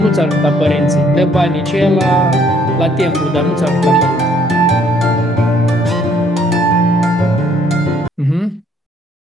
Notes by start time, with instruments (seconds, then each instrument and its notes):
Already playing: mandolin F5
0.00 nylon-string guitar D3 F3 G3 A#3 D4
0.31 mandolin D5
0.47 nylon-string guitar D3
0.66 nylon-string guitar G2 D3 F3 A#3 D4
1.14 nylon-string guitar F3 A#3 D4
1.33 nylon-string guitar D3
1.66 mandolin D5
1.81 nylon-string guitar G3 A#3 D#4 G4
2.00 nylon-string guitar C3, mandolin A5
2.33 nylon-string guitar A#3 D#4 G4, mandolin G5
2.48 nylon-string guitar C3
2.67 nylon-string guitar G2 C3 A#3 D#4 G4
3.00 mandolin F5
3.15 nylon-string guitar E3, mandolin D#5
3.35 nylon-string guitar F3 C4 D#4 A4
3.67 mandolin A#5
3.83 nylon-string guitar C4 D#4 A4, mandolin A5
4.01 nylon-string guitar C3, mandolin F5
4.19 mandolin G5
4.50 nylon-string guitar F3 A3 D4 F4, mandolin A5
4.69 nylon-string guitar A#2, mandolin G5
5.01 nylon-string guitar A3 D4 F4, mandolin F5
5.17 nylon-string guitar A#2
5.37 nylon-string guitar A#2 F3 A3 D4 F4
5.68 mandolin D5
5.85 nylon-string guitar F3
6.04 nylon-string guitar A#2 F3 A3 D4 F4
6.36 mandolin A#5
6.51 nylon-string guitar A3 D4 F4, mandolin A5
6.71 nylon-string guitar F3
7.03 mandolin F5
7.19 nylon-string guitar A2 G#3 C4 F4
7.38 nylon-string guitar D3
7.71 mandolin F5
7.86 nylon-string guitar D3 G#3 C4 F4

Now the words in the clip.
nu-ți ajuta părinții, dă banii aceia la, la templu, dar nu-ți ajuta părinții. Mm-hmm.